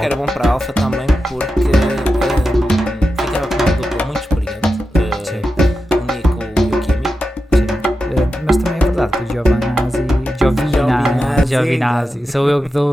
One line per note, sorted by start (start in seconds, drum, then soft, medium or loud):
0.11 djembe slap medium
0.11 high conga soft
0.27 bombo rim medium
0.27 cowbell medium
0.27 djembe slap soft
0.27 djembe tone medium
0.27 high conga soft
0.27 shekere soft
0.43 bombo low medium
0.43 djembe slap medium
0.43 djembe slap soft
0.43 high conga soft
0.43 low conga medium
0.43 djembe bass medium
0.60 cowbell soft
0.60 high conga soft
0.60 shekere soft
0.76 djembe slap medium
0.76 high conga medium
0.76 shekere medium
0.92 bombo rim soft
0.92 cowbell medium
0.92 djembe tone medium
1.08 bombo low loud
1.08 cowbell soft
1.08 djembe slap medium
1.08 low conga medium
1.08 djembe bass medium
1.25 bombo rim medium
1.25 shekere soft
1.41 cowbell medium
1.41 djembe slap medium
1.41 high conga soft
1.49 djembe slap medium
1.57 djembe slap soft
1.57 djembe tone medium
1.57 djembe bass medium
1.57 shekere soft
1.65 djembe tone medium
1.73 bombo low loud
1.73 cowbell medium
1.73 djembe slap medium
1.73 high conga medium
1.73 low conga medium
1.73 djembe bass medium
1.73 shekere medium
1.82 djembe slap medium
1.90 cowbell medium
1.98 djembe slap medium
2.06 djembe slap medium
2.06 djembe bass medium
2.14 djembe tone medium
2.21 bombo rim medium
2.21 cowbell medium
2.21 djembe slap soft
2.21 djembe slap medium
2.21 djembe tone medium
2.21 high conga soft
2.21 shekere soft
2.30 djembe slap medium
2.37 bombo low medium
2.37 djembe slap soft
2.37 high conga soft
2.37 djembe bass medium
2.37 low conga medium
2.46 djembe slap medium
2.54 high conga soft
2.54 djembe bass medium
2.54 shekere soft
2.62 djembe tone medium
2.70 djembe slap medium
2.70 high conga medium
2.70 shekere medium
2.78 djembe slap medium
2.86 bombo rim soft
2.86 cowbell medium
2.86 high conga soft
2.86 djembe tone medium
3.02 bombo low medium
3.02 cowbell soft
3.02 djembe bass medium
3.02 low conga medium
3.19 bombo rim medium
3.19 djembe slap loud
3.19 shekere soft
3.27 djembe slap medium
3.34 cowbell soft
3.34 djembe slap medium
3.34 high conga soft
3.43 djembe slap medium
3.51 djembe slap soft
3.51 djembe slap medium
3.51 djembe tone medium
3.51 shekere soft
3.59 djembe slap loud
3.66 bombo low loud
3.66 cowbell medium
3.66 djembe slap medium
3.66 high conga medium
3.66 low conga medium
3.66 djembe bass medium
3.66 shekere medium
3.83 cowbell medium
3.83 djembe slap medium
3.91 djembe slap medium
4.00 djembe slap medium
4.15 bombo rim medium
4.15 cowbell soft
4.15 djembe slap soft
4.15 high conga soft
4.15 djembe tone medium
4.15 shekere medium
4.31 bombo low loud
4.31 djembe slap soft
4.31 high conga soft
4.31 low conga medium
4.31 djembe bass medium
4.47 cowbell soft
4.47 high conga soft
4.47 shekere soft
4.63 djembe slap medium
4.63 high conga medium
4.63 shekere medium
4.79 bombo rim soft
4.79 high conga soft
4.79 djembe tone medium
4.95 bombo low medium
4.95 cowbell soft
4.95 djembe tone medium
4.95 low conga medium
4.95 djembe bass medium
5.12 bombo rim medium
5.12 shekere medium
5.27 cowbell soft
5.27 high conga soft
5.44 djembe slap soft
5.44 djembe tone medium
5.44 shekere soft
5.59 bombo low loud
5.59 cowbell medium
5.59 high conga medium
5.59 djembe tone loud
5.59 low conga medium
5.59 djembe bass medium
5.59 shekere medium
5.76 bombo rim soft
5.91 djembe slap medium
5.91 djembe tone loud
6.09 bombo rim medium
6.09 cowbell medium
6.09 djembe slap soft
6.09 djembe tone medium
6.09 shekere soft
6.24 bombo low loud
6.24 djembe tone loud
6.24 low conga medium
6.24 djembe bass medium
6.24 shekere soft
6.40 bombo rim soft
6.40 cowbell soft
6.40 high conga soft
6.57 djembe slap medium
6.57 djembe tone medium
6.57 high conga medium
6.57 shekere medium
6.72 cowbell soft
6.72 djembe tone loud
6.72 djembe tone medium
6.72 shekere soft
6.89 bombo low loud
6.89 cowbell soft
6.89 djembe bass medium
6.89 low conga medium
7.05 bombo rim medium
7.05 djembe slap medium
7.05 shekere soft
7.21 cowbell soft
7.21 djembe slap medium
7.37 djembe slap soft
7.37 djembe tone soft
7.52 bombo rim soft
7.52 bombo low loud
7.52 cowbell medium
7.52 high conga medium
7.52 djembe bass medium
7.52 low conga medium
7.69 cowbell soft
7.69 djembe slap medium
7.84 bombo rim loud
7.84 djembe slap medium
7.84 djembe tone medium
8.01 bombo rim soft
8.01 cowbell soft
8.01 djembe tone medium
8.17 bombo low loud
8.17 djembe slap medium
8.17 djembe bass medium
8.17 low conga medium
8.33 cowbell soft
8.33 djembe slap medium
8.49 bombo rim loud
8.49 djembe slap soft
8.49 high conga medium
8.49 djembe bass medium
8.65 cowbell medium
8.65 djembe slap soft
8.65 djembe slap medium
8.65 djembe tone medium
8.81 bombo low medium
8.81 cowbell soft
8.81 djembe slap medium
8.81 djembe tone medium
8.81 djembe bass medium
8.81 low conga medium
8.98 djembe tone medium
9.13 bombo rim medium
9.13 cowbell soft
9.13 djembe slap medium
9.30 bombo rim soft
9.30 djembe slap medium
9.30 djembe tone medium
9.45 bombo rim soft
9.45 bombo low loud
9.45 cowbell medium
9.45 high conga medium
9.45 low conga medium
9.45 djembe bass loud
9.45 djembe bass medium
9.62 cowbell soft
9.62 djembe slap medium
9.77 bombo rim medium
9.77 djembe slap medium
9.77 djembe tone medium
9.93 bombo rim soft
9.93 cowbell soft
9.93 djembe tone medium
10.09 bombo low medium
10.09 djembe slap medium
10.09 low conga medium
10.09 djembe bass medium
10.26 cowbell soft
10.26 djembe slap medium
10.41 bombo rim loud
10.41 djembe slap soft
10.41 high conga medium
10.41 djembe bass loud
10.57 cowbell soft
10.57 djembe slap medium
10.57 djembe slap soft
10.57 djembe tone medium
10.73 cowbell soft
10.73 djembe slap medium
10.73 djembe tone medium
10.73 djembe bass medium
10.90 djembe tone medium
11.05 bombo rim medium
11.05 cowbell soft
11.05 djembe slap medium
11.22 bombo rim soft
11.22 djembe slap medium
11.22 djembe tone medium
11.37 bombo rim soft
11.37 bombo low loud
11.37 cowbell medium
11.37 high conga medium
11.37 djembe bass medium
11.37 low conga medium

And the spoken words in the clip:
que era bom para a Alfa também porque um, ficava com uma dupla muito experiente. Uh, o Nico e o Kimi. Sim, uh, mas também é verdade que o Giovinazzi, Giovinazzi, Giovinazzi, sou eu que dou